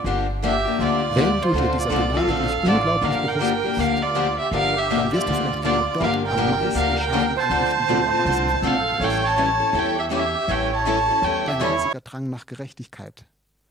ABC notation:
X:1
M:4/4
L:1/16
Q:"Swing" 1/4=161
K:Gdor
V:1 name="Violin"
z4 e4 d6 c2- | c2 d4 f6 d4 | f2 g6 f2 d4 e2 | f2 e4 d6 d4 |
f2 g6 f2 g4 a2- | a12 f4 | g2 a6 g2 e2 e4 | g2 a6 g2 e2 ^c4 |]
V:2 name="Accordion"
z4 G4 F6 F2- | F2 F4 A6 F4 | B2 B6 B2 F4 G2 | B2 G4 F6 F4 |
B2 B6 B2 B4 c2- | c12 A4 | ^c2 c6 c2 G2 G4 | ^c2 c6 c2 G2 E4 |]
V:3 name="Steel-string acoustic guitar"
[D,F,B,DG]2 z2 [D,F,B,DG] z [B,DG]2 [D,F,B,DG]2 z2 [D,F,B,DG] z3 | [D,A,CFA]2 z2 [D,A,CFA] z [CFA]2 [D,A,CFA]2 z2 [D,A,CFA] z3 | [D,F,B,DG]2 z2 [D,F,B,DG] z [B,DG]2 [D,F,B,DG]2 z2 [D,F,B,DG] z3 | [D,F,B,DG]2 z2 [D,F,B,DG] z [B,DG]2 [D,F,B,DG]2 z2 [D,F,B,DG] z3 |
[D,F,B,DG]2 z2 [D,F,B,DG] z [B,DG]2 [D,F,B,DG]2 z2 [D,F,B,DG] z3 | [D,A,CFA]2 z2 [D,A,CFA] z [CFA]2 [D,A,CFA]2 z2 [D,A,CFA] z3 | [E,G,^CEA]2 z2 [E,G,CEA] z [CEA]2 [E,G,CEA]2 z2 [E,G,CEA] z3 | [E,G,^CEA]2 z2 [E,G,CEA] z [CEA]2 [E,G,CEA]2 z2 [E,G,CEA] z3 |]
V:4 name="Steel-string acoustic guitar"
[D,F,B,DG]2 z2 [D,F,B,DG] z3 [D,F,B,DG]2 z2 [D,F,B,DG] z3 | [D,F,CDA]2 z2 [D,F,CDA] z3 [D,F,CDA]2 z2 [D,F,CDA] z3 | [D,F,B,DG]2 z2 [D,F,B,DG] z3 [D,F,B,DG]2 z2 [D,F,B,DG] z3 | [D,F,B,DG]2 z2 [D,F,B,DG] z3 [D,F,B,DG]2 z2 [D,F,B,DG] z3 |
[D,F,B,DG]2 z2 [D,F,B,DG] z3 [D,F,B,DG]2 z2 [D,F,B,DG] z3 | [D,F,CDA]2 z2 [D,F,CDA] z3 [D,F,CDA]2 z2 [D,F,CDA] z3 | [E,G,^CEA]2 z2 [E,G,CEA] z3 [E,G,CEA]2 z2 [E,G,CEA] z3 | [E,G,^CEA]2 z2 [E,G,CEA] z3 [E,G,CEA]2 z2 [E,G,CEA] z3 |]
V:5 name="Upright bass" clef=bass
G,,,8 D,,8 | D,,4 C,,4 B,,,4 A,,,4 | G,,,8 D,,8 | G,,,8 D,,8 |
G,,,8 D,,8 | D,,8 C,,4 B,,,4 | A,,,8 E,,8 | A,,,8 E,,8 |]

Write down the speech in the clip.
Wenn du dir dieser Dynamik nicht unglaublich bewusst bist, dann wirst du vielleicht genau dort am meisten Schaden anrichten, wo du am meisten verändern willst. Dein riesiger Drang nach Gerechtigkeit,